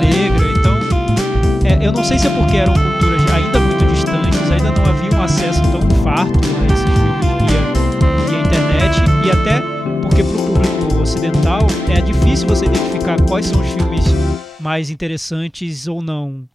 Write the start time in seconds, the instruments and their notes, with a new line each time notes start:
Already playing: tine electric piano C3 G3 A3 B3 E4 G4, tenor saxophone F4
0.03 fingered electric bass C2, kick, closed hi-hat
0.12 tenor saxophone G4, muted fingered electric bass stroke, snare, clap, closed hi-hat, tambourine
0.30 fingered electric bass A1
0.38 tenor saxophone A4, kick, open hi-hat, tambourine
0.55 kick, closed hi-hat
0.64 fingered electric bass A2, kick, closed hi-hat, tambourine
0.81 snare
0.90 tenor saxophone F4, muted fingered electric bass stroke, kick, closed hi-hat, tambourine
1.08 fingered electric bass A2, closed hi-hat
1.17 tenor saxophone G4, muted fingered electric bass stroke, snare, clap, closed hi-hat, tambourine
1.35 fingered electric bass A1
1.43 tine electric piano C3 G3 A3 B3 E4, kick, open hi-hat, tambourine
1.61 fingered electric bass C2, closed hi-hat
1.69 fingered electric bass D2, tine electric piano D3 E3 G3 C4 E5, analog synth pad F3 E5 G5 C6, kick, closed hi-hat
1.76 tine electric piano F3
1.96 tenor saxophone F4, closed hi-hat, tambourine
2.14 fingered electric bass F2, kick, closed hi-hat
2.22 muted fingered electric bass stroke, snare, clap, closed hi-hat, tambourine
2.40 fingered electric bass D2
2.48 kick, clap, closed hi-hat, tambourine
2.66 kick, closed hi-hat
2.75 fingered electric bass D3, tenor saxophone A4, kick, closed hi-hat, tambourine
3.01 tenor saxophone A4, muted fingered electric bass stroke, kick, closed hi-hat, tambourine
3.19 fingered electric bass D3, closed hi-hat
3.27 fingered electric bass D2, snare, clap, closed hi-hat, tambourine
3.53 fingered electric bass C2, tine electric piano D3 F3 G3 C4 E4, tenor saxophone G4, open hi-hat, tambourine
3.71 closed hi-hat
3.79 fingered electric bass D2, tine electric piano D3 F3 G3 C4 E4, kick, closed hi-hat
4.06 tenor saxophone E4, closed hi-hat, tambourine
4.24 fingered electric bass F2, kick, closed hi-hat
4.32 tenor saxophone D4, muted fingered electric bass stroke, snare, clap, closed hi-hat, tambourine
4.50 fingered electric bass D2
4.59 tenor saxophone C4, closed hi-hat, tambourine
4.76 kick, closed hi-hat
4.85 fingered electric bass D3, kick, closed hi-hat, tambourine
5.11 tenor saxophone E4, muted fingered electric bass stroke, kick, closed hi-hat, tambourine
5.29 fingered electric bass D3, closed hi-hat
5.37 tenor saxophone F4, muted fingered electric bass stroke, snare, clap, closed hi-hat, tambourine
5.56 fingered electric bass D2
5.64 tine electric piano D3 F3 G3 C4 E4, kick, open hi-hat, tambourine
5.81 fingered electric bass G1, closed hi-hat
5.90 fingered electric bass A1, tine electric piano C3 G3 A3 B3 E4, analog synth pad B3 G4 A5 C6, kick, closed hi-hat
6.17 closed hi-hat, tambourine
6.34 fingered electric bass C2, kick, closed hi-hat
6.43 snare, clap, closed hi-hat, tambourine
6.61 fingered electric bass A1
6.69 tenor saxophone G4, kick, clap, closed hi-hat, tambourine
6.87 kick, closed hi-hat
6.96 fingered electric bass A2, kick, closed hi-hat, tambourine
7.22 tenor saxophone F4, muted fingered electric bass stroke, kick, closed hi-hat, tambourine
7.40 fingered electric bass A2, closed hi-hat
7.48 fingered electric bass A1, tenor saxophone D4, snare, clap, closed hi-hat, tambourine
7.74 fingered electric bass C2, tine electric piano C3 G3 A3 B3 E4, tenor saxophone C4, open hi-hat, tambourine
7.92 closed hi-hat
8.00 fingered electric bass D2, tine electric piano D3 F3 A3 C4 E4, analog synth pad F3 D5 E5, tenor saxophone C4, kick, closed hi-hat
8.18 snare
8.27 tenor saxophone D4, closed hi-hat, tambourine
8.45 fingered electric bass F2, kick, closed hi-hat
8.53 tenor saxophone D4, muted fingered electric bass stroke, snare, clap, closed hi-hat, tambourine
8.72 fingered electric bass D2
8.80 tenor saxophone E4, kick, clap, open hi-hat, tambourine
8.97 kick, closed hi-hat
9.06 fingered electric bass D3, tenor saxophone A4, kick, closed hi-hat, tambourine
9.24 snare
9.32 muted fingered electric bass stroke, kick, closed hi-hat, tambourine
9.50 fingered electric bass D3, closed hi-hat
9.85 tine electric piano D3 F3 A3 C4 G4
10.11 fingered electric bass D2, tine electric piano F3 C4 E4 G4, analog synth pad F3 E5 G5 C6, kick, closed hi-hat, crash
10.29 closed hi-hat
10.38 tine electric piano F3 C4 E4 A4, closed hi-hat, tambourine
10.55 fingered electric bass C2, tine electric piano F3 C4 E4 A4, kick, closed hi-hat
10.64 snare, clap, closed hi-hat, tambourine
10.81 muted fingered electric bass stroke, closed hi-hat
10.90 fingered electric bass A1, closed hi-hat, tambourine
11.08 closed hi-hat
11.17 muted fingered electric bass stroke, closed hi-hat, tambourine
11.34 fingered electric bass D3, snare, closed hi-hat
11.43 kick, closed hi-hat, tambourine
11.60 fingered electric bass D2, kick, closed hi-hat
11.69 snare, clap, closed hi-hat, tambourine
11.87 fingered electric bass D2, closed hi-hat
11.96 fingered electric bass B1, kick, closed hi-hat, tambourine
12.13 fingered electric bass C2, closed hi-hat
12.22 fingered electric bass D2, tine electric piano F3 C4 E4 G4, kick, closed hi-hat
12.39 closed hi-hat
12.48 tine electric piano F3 C4 E4 G4, kick, closed hi-hat, tambourine
12.65 fingered electric bass C2, tine electric piano F3 C4 E4 A4, closed hi-hat
12.75 snare, clap, closed hi-hat, tambourine
12.92 closed hi-hat
13.00 muted fingered electric bass stroke, closed hi-hat, tambourine
13.18 fingered electric bass D2, kick, closed hi-hat
13.27 closed hi-hat, tambourine
13.45 muted fingered electric bass stroke, snare, closed hi-hat
13.53 fingered electric bass C2, tine electric piano B5, kick, closed hi-hat, tambourine
13.71 closed hi-hat
13.80 tine electric piano A5, kick, clap, closed hi-hat
13.97 fingered electric bass G1, kick, closed hi-hat
14.06 fingered electric bass D2, tine electric piano F3 C4 E4 G4, analog synth pad F4 C5 E5 G5, kick, clap, crash